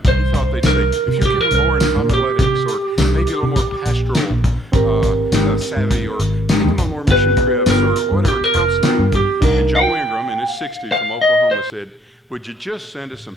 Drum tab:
CC |--------|--------|--------|--------|
HH |xxxxxxxx|xxxxxxxx|xxxxxxxx|xxxxxxxx|
TB |--x---x-|--x---x-|--x---x-|--x---x-|
SD |--o---o-|--o---o-|--o---o-|--o---o-|
BD |oo--o--o|o---o--o|oo--o--o|oo--o--o|

CC |x-------|
HH |x-------|
TB |--------|
SD |--------|
BD |o-------|